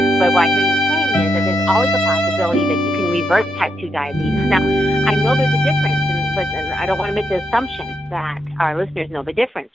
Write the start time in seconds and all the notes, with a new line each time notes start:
Already playing: G2 B3 D4 G4 G5
1.14 G2 E5
2.53 C4 D4 F#4 D5
4.11 G1 G5
4.24 D2
4.34 G3
4.44 B3
4.54 D4
4.64 G4